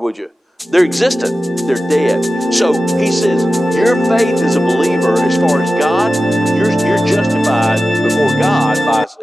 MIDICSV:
0, 0, Header, 1, 4, 480
1, 0, Start_track
1, 0, Key_signature, -2, "minor"
1, 0, Tempo, 652174
1, 440, Time_signature, 4, 2, 24, 8
1, 6656, End_track
2, 0, Start_track
2, 0, Title_t, "Synth texture"
2, 0, Program_c, 0, 99
2, 433, Note_on_c, 0, 81, 81
2, 435, Note_on_c, 0, 93, 76
2, 6656, Note_off_c, 0, 81, 0
2, 6656, Note_off_c, 0, 93, 0
2, 6656, End_track
3, 0, Start_track
3, 0, Title_t, "Analog synth pad"
3, 0, Program_c, 1, 89
3, 439, Note_on_c, 1, 69, 83
3, 442, Note_on_c, 1, 53, 73
3, 442, Note_on_c, 1, 58, 68
3, 442, Note_on_c, 1, 60, 73
3, 442, Note_on_c, 1, 67, 67
3, 4251, Note_off_c, 1, 58, 0
3, 4252, Note_off_c, 1, 67, 0
3, 4280, Note_on_c, 1, 45, 81
3, 4281, Note_on_c, 1, 62, 70
3, 5931, Note_off_c, 1, 53, 0
3, 5932, Note_off_c, 1, 60, 0
3, 5943, Note_off_c, 1, 45, 0
3, 5944, Note_off_c, 1, 62, 0
3, 5956, Note_on_c, 1, 58, 68
3, 5958, Note_on_c, 1, 50, 80
3, 5958, Note_on_c, 1, 60, 75
3, 6656, Note_off_c, 1, 50, 0
3, 6656, Note_off_c, 1, 58, 0
3, 6656, Note_off_c, 1, 60, 0
3, 6656, Note_off_c, 1, 69, 0
3, 6656, End_track
4, 0, Start_track
4, 0, Title_t, "Drums"
4, 441, Note_on_c, 9, 69, 38
4, 515, Note_off_c, 9, 69, 0
4, 575, Note_on_c, 9, 69, 19
4, 648, Note_off_c, 9, 69, 0
4, 682, Note_on_c, 9, 69, 64
4, 755, Note_off_c, 9, 69, 0
4, 814, Note_on_c, 9, 69, 27
4, 887, Note_off_c, 9, 69, 0
4, 922, Note_on_c, 9, 69, 37
4, 995, Note_off_c, 9, 69, 0
4, 1054, Note_on_c, 9, 69, 19
4, 1128, Note_off_c, 9, 69, 0
4, 1161, Note_on_c, 9, 69, 62
4, 1235, Note_off_c, 9, 69, 0
4, 1295, Note_on_c, 9, 69, 27
4, 1369, Note_off_c, 9, 69, 0
4, 1403, Note_on_c, 9, 69, 35
4, 1477, Note_off_c, 9, 69, 0
4, 1536, Note_on_c, 9, 69, 19
4, 1610, Note_off_c, 9, 69, 0
4, 1643, Note_on_c, 9, 69, 66
4, 1716, Note_off_c, 9, 69, 0
4, 1774, Note_on_c, 9, 69, 27
4, 1848, Note_off_c, 9, 69, 0
4, 1880, Note_on_c, 9, 69, 39
4, 1954, Note_off_c, 9, 69, 0
4, 2014, Note_on_c, 9, 69, 18
4, 2088, Note_off_c, 9, 69, 0
4, 2121, Note_on_c, 9, 69, 67
4, 2195, Note_off_c, 9, 69, 0
4, 2253, Note_on_c, 9, 69, 30
4, 2327, Note_off_c, 9, 69, 0
4, 2363, Note_on_c, 9, 69, 39
4, 2437, Note_off_c, 9, 69, 0
4, 2495, Note_on_c, 9, 69, 20
4, 2568, Note_off_c, 9, 69, 0
4, 2602, Note_on_c, 9, 69, 73
4, 2676, Note_off_c, 9, 69, 0
4, 2735, Note_on_c, 9, 69, 27
4, 2809, Note_off_c, 9, 69, 0
4, 2840, Note_on_c, 9, 69, 41
4, 2914, Note_off_c, 9, 69, 0
4, 2976, Note_on_c, 9, 69, 19
4, 3050, Note_off_c, 9, 69, 0
4, 3082, Note_on_c, 9, 69, 71
4, 3155, Note_off_c, 9, 69, 0
4, 3216, Note_on_c, 9, 69, 30
4, 3289, Note_off_c, 9, 69, 0
4, 3322, Note_on_c, 9, 69, 40
4, 3396, Note_off_c, 9, 69, 0
4, 3455, Note_on_c, 9, 69, 21
4, 3528, Note_off_c, 9, 69, 0
4, 3561, Note_on_c, 9, 69, 66
4, 3634, Note_off_c, 9, 69, 0
4, 3693, Note_on_c, 9, 69, 30
4, 3766, Note_off_c, 9, 69, 0
4, 3799, Note_on_c, 9, 69, 39
4, 3873, Note_off_c, 9, 69, 0
4, 3931, Note_on_c, 9, 69, 21
4, 4004, Note_off_c, 9, 69, 0
4, 4038, Note_on_c, 9, 69, 68
4, 4112, Note_off_c, 9, 69, 0
4, 4170, Note_on_c, 9, 69, 29
4, 4244, Note_off_c, 9, 69, 0
4, 4278, Note_on_c, 9, 69, 40
4, 4352, Note_off_c, 9, 69, 0
4, 4411, Note_on_c, 9, 69, 20
4, 4485, Note_off_c, 9, 69, 0
4, 4518, Note_on_c, 9, 69, 76
4, 4592, Note_off_c, 9, 69, 0
4, 4649, Note_on_c, 9, 69, 28
4, 4723, Note_off_c, 9, 69, 0
4, 4757, Note_on_c, 9, 69, 41
4, 4830, Note_off_c, 9, 69, 0
4, 4890, Note_on_c, 9, 69, 19
4, 4963, Note_off_c, 9, 69, 0
4, 4997, Note_on_c, 9, 69, 69
4, 5071, Note_off_c, 9, 69, 0
4, 5132, Note_on_c, 9, 69, 30
4, 5206, Note_off_c, 9, 69, 0
4, 5238, Note_on_c, 9, 69, 38
4, 5312, Note_off_c, 9, 69, 0
4, 5372, Note_on_c, 9, 69, 20
4, 5446, Note_off_c, 9, 69, 0
4, 5478, Note_on_c, 9, 69, 69
4, 5551, Note_off_c, 9, 69, 0
4, 5612, Note_on_c, 9, 69, 31
4, 5686, Note_off_c, 9, 69, 0
4, 5719, Note_on_c, 9, 69, 40
4, 5793, Note_off_c, 9, 69, 0
4, 5852, Note_on_c, 9, 69, 20
4, 5926, Note_off_c, 9, 69, 0
4, 5963, Note_on_c, 9, 69, 77
4, 6036, Note_off_c, 9, 69, 0
4, 6096, Note_on_c, 9, 69, 31
4, 6170, Note_off_c, 9, 69, 0
4, 6202, Note_on_c, 9, 69, 41
4, 6276, Note_off_c, 9, 69, 0
4, 6335, Note_on_c, 9, 69, 20
4, 6409, Note_off_c, 9, 69, 0
4, 6442, Note_on_c, 9, 69, 67
4, 6516, Note_off_c, 9, 69, 0
4, 6573, Note_on_c, 9, 69, 30
4, 6646, Note_off_c, 9, 69, 0
4, 6656, End_track
0, 0, End_of_file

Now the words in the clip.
would you? They're existent. They're dead. So he says your faith as a believer as far as god you're, you're justified before god by